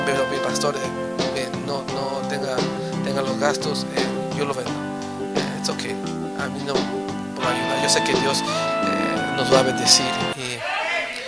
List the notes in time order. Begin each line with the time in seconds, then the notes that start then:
Already playing: F2 C3 F3 A3 C4 F4 C5
0.12 F1 F3 A3 C4, closed hi-hat
0.17 F4
0.31 F3 A3 C4 F4, snare
0.48 D2, closed hi-hat
0.67 F3 A3 C4 F4
0.84 F1 F3 A3 C4 F4, kick, closed hi-hat
1.17 F1 F2 C3 F3 A3 C4, snare, closed hi-hat
1.21 F4
1.38 F3 A3 C4 F4
1.54 B1 F3 A3 C4, kick, closed hi-hat
1.58 F4
1.88 C2 C3 E3 G3 C4 G4, kick, closed hi-hat
2.22 C2, closed hi-hat
2.42 G3 C4 G4
2.57 C2 C3 E3 G3 C4 G4, snare, closed hi-hat
2.75 G3 C4 G4
2.92 C2 E3 G3 G4, closed hi-hat
2.96 C4
3.27 A2, closed hi-hat
3.47 G3 C4 G4
3.61 C2 E3 G3 C4, kick, closed hi-hat
3.65 G4
3.97 C2 C3 E3 G3 C4 G4, snare, closed hi-hat
4.14 G3 C4 G4
4.31 A1 E3 G3 C4 G4, kick, closed hi-hat
4.66 G1 G2 D3 G3 B3 D4 G4, kick, closed hi-hat
5.01 G1, closed hi-hat
5.19 G3 B3 D4 G4
5.35 G1 G2 D3 G3 B3 D4 G4, snare, closed hi-hat
5.69 G1 G3 B3 D4 G4, closed hi-hat
5.88 G3 B3 D4 G4
6.04 E2, closed hi-hat
6.22 G3 B3 D4 G4
6.39 G1 G3 B3 D4 G4, kick, closed hi-hat
6.57 snare
6.74 G1 G2 D3 G3 B3 D4 G4, snare, closed hi-hat
6.93 B3 D4 G4
6.97 G3
7.08 G1 G3 B3 D4, kick, closed hi-hat
7.13 G4
7.42 A1 A2 E3 A3 B3 C#4 E5 F#5 A5, kick, closed hi-hat
7.47 E4
7.79 A1, closed hi-hat
7.98 B3 C#4 E4
8.12 A1 A2 E3 B3 E4, snare, closed hi-hat
8.16 C#4
8.30 B3 E4
8.47 A1 E3 B3 E5, closed hi-hat
8.51 C#4 E4
8.66 snare
8.82 G2, closed hi-hat
8.98 B3 C#4 E4
9.15 A1 E3 B3 C#4 E4 F#5, kick, closed hi-hat
9.49 F#1 A2 E3 B3 C#4 E4 B4 D5 F#5, snare, closed hi-hat
9.68 B3 C#4 E4
9.84 F1 F2 C3 F3 A3 C4 F4 F5, kick, closed hi-hat
10.19 F1 F2 C3 F3 A3 C4 F4, kick, closed hi-hat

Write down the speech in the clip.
mi, pastor, eh, eh, no, no tenga, tenga los gastos, eh, yo lo vendo. Eh, it's okay. A mí no, por ayudar. Yo sé que Dios eh, nos va a bendecir eh,